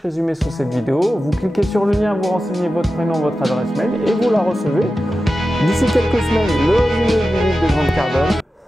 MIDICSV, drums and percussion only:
0, 0, Header, 1, 2, 480
1, 0, Start_track
1, 0, Key_signature, 4, "major"
1, 0, Tempo, 606061
1, 330, Time_signature, 4, 2, 24, 8
1, 6656, End_track
2, 0, Start_track
2, 0, Title_t, "Drums"
2, 324, Note_on_c, 9, 42, 61
2, 326, Note_on_c, 9, 36, 88
2, 404, Note_off_c, 9, 42, 0
2, 405, Note_off_c, 9, 36, 0
2, 566, Note_on_c, 9, 42, 37
2, 645, Note_off_c, 9, 42, 0
2, 806, Note_on_c, 9, 42, 54
2, 886, Note_off_c, 9, 42, 0
2, 1046, Note_on_c, 9, 42, 42
2, 1049, Note_on_c, 9, 36, 75
2, 1125, Note_off_c, 9, 42, 0
2, 1128, Note_off_c, 9, 36, 0
2, 1287, Note_on_c, 9, 36, 82
2, 1289, Note_on_c, 9, 42, 54
2, 1366, Note_off_c, 9, 36, 0
2, 1369, Note_off_c, 9, 42, 0
2, 1528, Note_on_c, 9, 42, 43
2, 1529, Note_on_c, 9, 36, 75
2, 1608, Note_off_c, 9, 36, 0
2, 1608, Note_off_c, 9, 42, 0
2, 1767, Note_on_c, 9, 42, 62
2, 1846, Note_off_c, 9, 42, 0
2, 2013, Note_on_c, 9, 42, 42
2, 2092, Note_off_c, 9, 42, 0
2, 2249, Note_on_c, 9, 42, 63
2, 2250, Note_on_c, 9, 36, 92
2, 2328, Note_off_c, 9, 42, 0
2, 2329, Note_off_c, 9, 36, 0
2, 2487, Note_on_c, 9, 42, 37
2, 2566, Note_off_c, 9, 42, 0
2, 2729, Note_on_c, 9, 38, 90
2, 2729, Note_on_c, 9, 42, 60
2, 2808, Note_off_c, 9, 42, 0
2, 2809, Note_off_c, 9, 38, 0
2, 2970, Note_on_c, 9, 42, 41
2, 3050, Note_off_c, 9, 42, 0
2, 3212, Note_on_c, 9, 38, 43
2, 3292, Note_off_c, 9, 38, 0
2, 3333, Note_on_c, 9, 38, 44
2, 3412, Note_off_c, 9, 38, 0
2, 3453, Note_on_c, 9, 48, 57
2, 3532, Note_off_c, 9, 48, 0
2, 3572, Note_on_c, 9, 48, 52
2, 3652, Note_off_c, 9, 48, 0
2, 3692, Note_on_c, 9, 47, 67
2, 3772, Note_off_c, 9, 47, 0
2, 3815, Note_on_c, 9, 45, 63
2, 3894, Note_off_c, 9, 45, 0
2, 3935, Note_on_c, 9, 43, 81
2, 4014, Note_off_c, 9, 43, 0
2, 4054, Note_on_c, 9, 43, 72
2, 4133, Note_off_c, 9, 43, 0
2, 4172, Note_on_c, 9, 36, 110
2, 4173, Note_on_c, 9, 49, 88
2, 4252, Note_off_c, 9, 36, 0
2, 4253, Note_off_c, 9, 49, 0
2, 4651, Note_on_c, 9, 42, 66
2, 4652, Note_on_c, 9, 38, 112
2, 4653, Note_on_c, 9, 54, 63
2, 4730, Note_off_c, 9, 42, 0
2, 4731, Note_off_c, 9, 38, 0
2, 4733, Note_off_c, 9, 54, 0
2, 5136, Note_on_c, 9, 42, 65
2, 5215, Note_off_c, 9, 42, 0
2, 5372, Note_on_c, 9, 36, 87
2, 5452, Note_off_c, 9, 36, 0
2, 5610, Note_on_c, 9, 42, 72
2, 5610, Note_on_c, 9, 54, 63
2, 5611, Note_on_c, 9, 38, 93
2, 5689, Note_off_c, 9, 42, 0
2, 5689, Note_off_c, 9, 54, 0
2, 5690, Note_off_c, 9, 38, 0
2, 6090, Note_on_c, 9, 42, 79
2, 6091, Note_on_c, 9, 36, 110
2, 6170, Note_off_c, 9, 36, 0
2, 6170, Note_off_c, 9, 42, 0
2, 6572, Note_on_c, 9, 38, 111
2, 6572, Note_on_c, 9, 42, 65
2, 6574, Note_on_c, 9, 54, 59
2, 6651, Note_off_c, 9, 42, 0
2, 6652, Note_off_c, 9, 38, 0
2, 6653, Note_off_c, 9, 54, 0
2, 6656, End_track
0, 0, End_of_file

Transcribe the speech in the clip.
résumée sous cette vidéo. Vous cliquez sur le lien, vous renseignez votre prénom, votre adresse mail et vous la recevez. D'ici quelques semaines, le résumé du livre de Grande Cardone.